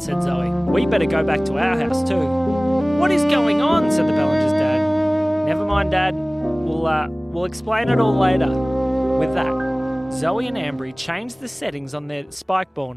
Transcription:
X:1
M:4/4
L:1/16
Q:"Swing" 1/4=58
K:Cm
V:1 name="Grand piano"
=E z12 z3 | z16 | z4 [Gcegc'e'g']12 |]
V:2 name="Grand piano"
z2 [F,CD]8 [A,C]6 | [F,A,=B,E]8- [F,A,B,E]2 [B,Fd]6 | [C,G,B,CE]16 |]
V:3 name="Tenor saxophone"
F,2 G,4 B,2 C4 D4 | E12 z4 | C16 |]
V:4 name="Upright bass" clef=bass
D,,8 F,,8 | G,,8 D,,8 | C,,16 |]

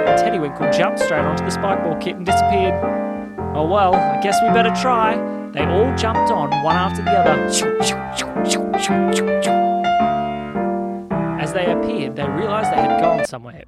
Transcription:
X:1
M:4/4
L:1/16
Q:"Swing" 1/4=109
K:Bb
V:1 name="Grand piano"
[Fcdf]2 z2 d2 c6 z4 | f2 d6 z4 g2 f2- | f4 z8 b2 ^g2 | a2 f2 [=Bc]2 A2 G2 C2 z2 G2 |
(3F2 A2 d2 f2 f6 z4 | z8 z3 _g =g f =e d |]
V:2 name="Grand piano"
B,,,4 [_A,B,CDG]2 z2 [F,,,F,,]4 [A,B,CDG]2 z2 | F,,,4 [_A,B,CDG]2 z2 F,,,4 [A,B,CDG]2 z2 | =B,,,4 [^G,=B,D]2 z2 [F,,,F,,]4 [G,B,D]2 z2 | F,,4 [G,A,DEF]2 z2 C,,4 [G,A,DEF]2 z2 |
[G,,G,]4 [G,B,F]2 z2 D,,4 [G,B,F]2 z2 | [C,,=E,]4 [A,B,CD=E]2 z2 G,,,4 [A,B,CDE]2 z2 |]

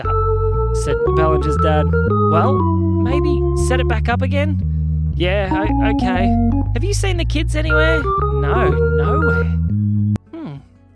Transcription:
X:1
M:4/4
L:1/8
Q:"Swing" 1/4=118
K:F#mix
V:1 name="Tonewheel organ"
=A3 ^A F =A A ^A | G F E2 ^E3 z | z4 z D C B, | A, C z4 A =G |
G F A G A z3 |]
V:2 name="Tonewheel organ" clef=bass
F,,,2 A,,, A,,, C,,2 E,,2 | G,,2 F,,2 C,,2 =D,,2 | F,,2 D,,2 C,, C,, A,,, A,,, | F,,,2 G,,,2 A,,,2 B,,, B,,, |
C,,2 D,,2 E,,2 G,,2 |]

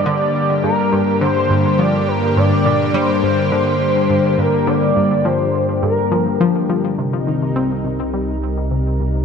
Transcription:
X:1
M:4/4
L:1/8
Q:1/4=104
K:Cm
V:1 name="Analog synth lead"
d2 B2 c2 d B | d2 c c4 B | d2 c2 B3 z | z8 |]
V:2 name="Analog synth pad" clef=bass
[G,,D,B,G]8- | [G,,D,B,G]8- | [G,,D,B,G]8 | [C,G,EB]8 |]
V:3 name="Synth arpeggio sound" clef=bass
D, z G,, G,, D, G,, F, z | G,, B,, G, G,, D, z G,, G,, | D, G,, F, z G,, F, F, F, | C, E, C C, G, z C, C, |]
V:4 name="Sub bass" clef=bass
z8 | z8 | z8 | C,,8 |]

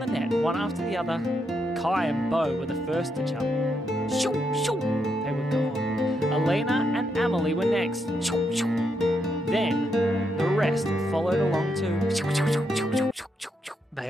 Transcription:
X:1
M:7/4
L:1/8
Q:1/4=129
K:Dm
V:1 name="Nylon-string guitar"
D B D F2 C F2 D2 B D F C | C2 A C A2 C A2 C A C A D | D2 B D B2 D B2 D B D A D | B,2 G B, G2 B, G2 B, G B, G C |]
V:2 name="Cello" clef=bass
B,,2 F,,2 B,,2 F,,2 B,,2 F,,2 C, D, | D,2 A,,2 D, z A,,2 D,2 A,,2 D,2 | B,,2 F,,2 B,, z F,,2 B,,2 F,,2 B,,2 | G,,2 D,2 G,, z D,2 G,,2 D,2 A,,2 |]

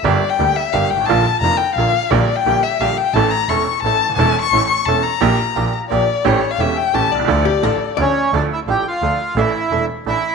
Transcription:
X:1
M:3/4
L:1/16
Q:1/4=174
K:Dm
V:1 name="Violin"
d3 g3 e2 f2 g2 | a4 b2 g2 f4 | d3 g3 e2 f2 g2 | a2 b2 ^c'4 a4 |
a3 ^c'3 c'2 a2 b2- | b6 z2 d4 | ^c3 f e2 g2 a2 d2- | d8 z4 |
z12 | z12 |]
V:2 name="Bandoneon"
z12 | z12 | z12 | z12 |
z12 | z12 | z12 | z8 [^C^c]4 |
[Dd]2 [Ee]2 [Gg]2 [Ff]6 | [Ee]6 z2 [Ee]4 |]
V:3 name="Hollow-body jazz guitar"
z12 | z12 | z12 | z12 |
z12 | z12 | z12 | z2 G2 A4 d4 |
z12 | z12 |]
V:4 name="Bandoneon"
[B,DG]2 z2 [B,DG]2 z2 [B,DG]2 z2 | [B,DF]2 z2 [B,DF]2 z2 [B,DF]2 z2 | [B,DG]2 z2 [B,DG]2 z2 [B,DG]2 z2 | [^CEA]2 z2 [CEA]2 z2 [CEA]2 z2 |
[^CEA]2 z2 [CEA]2 z2 [CEA]2 z2 | [B,FG]2 z2 [B,FG]2 z2 [B,FG]2 z2 | [A,^CG]2 z2 [A,CG]2 z2 [A,CG]2 z2 | [A,DF]2 z2 [A,DF]2 z2 [A,DF]2 z2 |
[A,DF]2 z2 [A,DF]2 z2 [A,DF]2 z2 | [A,DE]2 z2 [A,DE]2 z2 [A,DE]2 z2 |]
V:5 name="Upright piano" clef=bass
[G,,,G,,D,G,B,G]2 z2 [D,,D,G,B,G]2 z2 [G,,,G,,D,G,B,G]2 z/2 G,,,/2 ^G,,,/2 A,,,/2 | [B,,,B,,D,F,B,F]2 z2 [F,,,F,,D,F,B,F]2 z2 [B,,,B,,D,F,B,F]2 z2 | [B,,,B,,D,G,B,G]2 z2 [B,,,B,,D,G,B,G]2 z2 [B,,,B,,D,G,B,G]2 z2 | [A,,,A,,E,A,^CA]2 z2 [E,,,E,,E,A,CA]2 z2 [A,,,A,,E,A,CA]2 z/2 ^C,,,/2 D,,,/2 _E,,,/2 |
[E,,,E,,E,A,^CA]2 z2 [A,,,A,,E,A,CA]2 z2 [E,,,E,,E,A,CA]2 z2 | [B,,,B,,F,B,DG]2 z2 [B,,,B,,F,B,DG]2 z2 [B,,,B,,F,B,DG]2 z2 | [A,,,A,,E,A,^CG]2 z2 [E,,,E,,E,A,CG]2 z2 [A,,,A,,E,A,CG]2 z/2 =B,,,/2 =C,,/2 ^C,,/2 | [D,,D,F,A,DA]2 z2 [A,,,A,,F,A,DA]2 z2 [D,,D,F,A,DA]2 z2 |
[D,,D,F,A,DA]2 z2 [A,,,A,,F,A,DA]2 z2 [D,,D,F,A,DA]2 z2 | [A,,,A,,E,A,DA]2 z2 [E,,,E,,E,A,DA]2 z2 [A,,,A,,E,A,DA]2 z2 |]
V:6 name="Double bass" clef=bass
G,,,2 z2 D,,2 z2 G,,,2 ^G,,,2 | B,,,2 z2 F,,,2 z2 B,,,2 z2 | B,,,2 z2 B,,,2 z2 B,,,2 z2 | A,,,2 z2 E,,,2 z2 A,,,2 z2 |
E,,,2 z2 A,,,2 z2 E,,,2 z2 | B,,,2 z2 B,,,2 z2 B,,,2 z2 | A,,,2 z2 E,,,2 z2 A,,,2 C,,2 | D,,2 z2 A,,,2 z2 D,,2 z2 |
D,,2 z2 A,,,2 z2 D,,2 z2 | A,,,2 z2 E,,,2 z2 A,,,2 z2 |]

